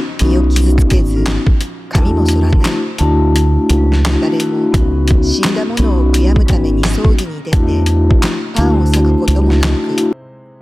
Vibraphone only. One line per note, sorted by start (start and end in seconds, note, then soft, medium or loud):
0.19 1.51 B3 medium
0.19 1.51 C#4 medium
0.19 1.52 D#4 medium
0.19 1.52 F#4 loud
1.93 2.77 A3 medium
1.93 2.77 D4 medium
1.93 2.77 E4 medium
1.93 2.78 F#4 medium
2.99 3.97 A3 loud
2.99 3.98 D4 medium
2.99 3.98 E4 medium
2.99 3.99 F#4 loud
4.04 4.37 A3 medium
4.04 4.37 D4 medium
4.04 4.38 E4 medium
4.04 4.38 F#4 medium
4.38 4.71 A3 medium
4.38 4.72 D4 medium
4.38 4.72 E4 medium
4.38 4.73 F#4 medium
4.72 5.56 B3 medium
4.72 5.56 C#4 medium
4.72 5.57 D#4 medium
4.72 5.57 F#4 loud
5.77 7.09 B3 medium
5.77 7.09 C#4 medium
5.77 7.10 D#4 medium
5.77 7.10 F#4 loud
7.52 8.35 A3 medium
7.52 8.35 D4 medium
7.52 8.36 E4 medium
7.52 8.36 F#4 medium
8.57 9.55 A3 loud
8.57 9.56 D4 medium
8.57 9.56 E4 medium
8.57 9.57 F#4 loud
9.63 9.95 A3 medium
9.63 9.96 D4 medium
9.63 9.96 E4 medium
9.63 9.96 F#4 medium
9.97 10.13 A3 medium
9.97 10.13 D4 medium
9.97 10.13 E4 medium
9.97 10.13 F#4 medium